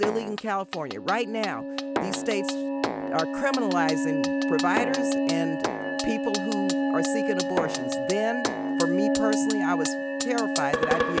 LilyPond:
<<
  \new Staff \with { instrumentName = "Synth drone" } { \time 4/4 \key cis \minor \tempo 4 = 171 cis'1~ | cis'1~ | cis'1~ | cis'1~ |
cis'1~ | cis'1~ | cis'1~ | cis'1 | }
  \new DrumStaff \with { instrumentName = "Drums" } \drummode { \time 4/4 <hh bd>4 hh4 hh8 hh8 hh4 | hh4 hh8 bd8 hh8 hh8 hh4 | <hh bd>4 hh4 hh8 hh8 hh4 | hh8 hh8 hh8 bd8 hh8 hh8 hh4 |
<hh bd>4 hh4 hh8 hh8 hh4 | hh4 hh8 bd8 hh8 hh8 hh4 | <hh bd>4 hh4 hh8 hh8 hh4 | hh4 hh8 hh8 hh8 <hh ss>16 ss16 <hh ss>16 ss8. | }
>>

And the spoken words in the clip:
illegal in California. Right now, these states are criminalizing providers and people who are seeking abortions. Then, for me personally, I was terrified that I'd be